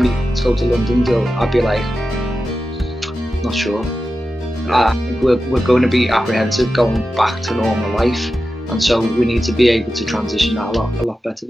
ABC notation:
X:1
M:4/4
L:1/16
Q:"Swing 16ths" 1/4=87
K:Eblyd
V:1 name="Clean electric guitar"
[CE] z4 z [CE] [DF] [EG] [DF] [FA] [EG]3 z2 | z16 | z8 z3 [FA] [EG] [DF]2 z | z16 |]
V:2 name="Steel-string acoustic guitar"
[F,,C,G,A,CG]2 [G,A,CG] [G,A,CG] [F,,C,G,A,CG]2 [G,A,CG] [G,A,CG]2 [G,A,CG] [G,A,CG] [G,A,CG] [F,,C,G,A,CG]2 [E,B,EG]2- | [E,B,EG]2 [E,B,EG] [B,EG] [E,B,EG]2 [E,B,EG] [B,EG]2 [B,EG] [E,B,EG] [B,EG] [B,EG]3 [B,EG] | [F,,C,F,A,CG]2 [F,A,CG] [F,A,CG] [F,,C,F,A,CG]2 [F,A,CG] [F,A,CG]2 [F,A,CG] [F,A,CG] [F,A,CG] [F,,C,F,A,CG]2 [E,B,EG]2- | [E,B,EG]2 [E,B,EG] [B,EG] [E,B,EG]2 [E,B,EG] [B,EG]2 [B,EG] [E,B,EG] [B,EG] [B,EG]3 [B,EG] |]
V:3 name="Upright bass" clef=bass
F,,,3 A,,,3 C,,2 F,,,6 E,,2 | E,,3 E,,3 E,,6 D,,2 E,,2 | F,,3 G,,3 C,,2 F,,6 E,,2 | E,,3 E,,3 E,,6 D,,2 A,,,2 |]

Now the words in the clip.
meetings, go to London, do, I'd be like, not sure. Yeah. I think we're, we're going to be apprehensive going back to normal life. And so we need to be able to transition that a lot, a lot better